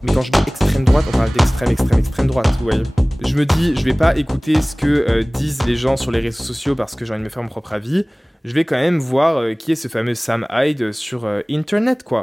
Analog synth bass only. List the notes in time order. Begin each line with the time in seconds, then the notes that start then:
0.08 G1
0.34 G1
0.61 G1
0.87 C2
1.14 C2
1.40 C2
1.66 C2
1.79 C2
1.93 C2
2.19 C2
2.45 C2
2.71 C2
2.98 C2
3.24 C2
3.50 G1
3.77 G1
3.90 G1
4.03 C2
4.29 C2
4.56 C2
4.82 C2
5.08 C2
5.34 C2
5.61 C2
5.87 C2
6.00 C2
6.13 C2
6.39 C2
6.66 C2
6.92 C2
7.19 C2
7.45 C2
7.71 G1
7.98 G1
8.11 G1
8.24 C2
8.50 C2
8.77 C2
9.03 C2